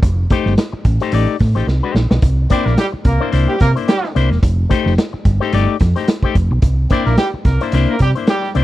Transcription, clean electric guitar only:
0.31 A3 D#4 G4 C5
0.58 muted clean electric guitar stroke
0.73 muted clean electric guitar stroke
1.01 A3 D#4 G4 C5
1.13 A3 D#4 G4 D5
1.40 muted clean electric guitar stroke
1.55 A3 D#4 G4 C5
1.83 A3 D#4 G4 C5
1.95 muted clean electric guitar stroke
2.11 muted clean electric guitar stroke
2.50 A#3 D4 E4 D5
2.78 muted clean electric guitar stroke
2.92 muted clean electric guitar stroke
3.20 A#3 D4 E4 C5
3.32 A#3 D4 E4 C5
3.60 muted clean electric guitar stroke
3.76 A#3 D4 E4 C5
4.03 muted clean electric guitar stroke
4.15 A#3 D4 E4 C5
4.31 muted clean electric guitar stroke
4.69 A3 D#4 G4 C5
4.98 muted clean electric guitar stroke
5.13 muted clean electric guitar stroke
5.40 A3 D#4 G4 C5
5.53 A3 D#4 G4 D5
5.81 muted clean electric guitar stroke
5.96 A3 D#4 G4 C5
6.24 A3 D#4 G4 C5
6.36 muted clean electric guitar stroke
6.52 muted clean electric guitar stroke
6.91 A#3 D4 E4 D5
7.19 muted clean electric guitar stroke
7.35 muted clean electric guitar stroke
7.61 A#3 D4 E4 C5
7.74 A#3 D4 E4 C5
8.00 muted clean electric guitar stroke
8.15 A#3 D4 E4 C5
8.43 muted clean electric guitar stroke
8.55 A#3 D4 E4 C5

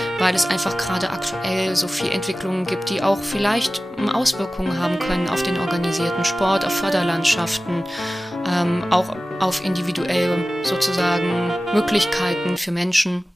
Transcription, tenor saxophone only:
Already playing: A#4
0.18 A4
0.35 F4
0.85 F4
1.02 F4
4.83 D#4
5.00 C4
5.33 G4
5.67 F4
5.83 G4
6.00 F4
6.66 F4
6.83 D4
7.00 F4
10.15 A4
10.49 A4
10.65 G4
10.99 A4
11.32 F4
11.49 F4
11.67 F4
11.99 A#4

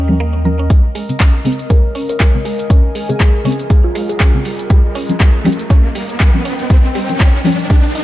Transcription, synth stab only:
0.09 F3 G3 C#4
0.45 F3 G3 C#4
1.09 C#3 G#3 C4
1.44 C#3 G#3 C4
2.34 C#3 G#3 C4
3.09 C#3 G#3 C4
3.44 C#3 G#3 C4
4.34 C#3 G#3 C4
5.09 F3 G3 C#4
5.44 F3 G3 C#4
6.34 F3 G3 C#4
7.09 F3 G3 C#4
7.44 F3 G3 C#4

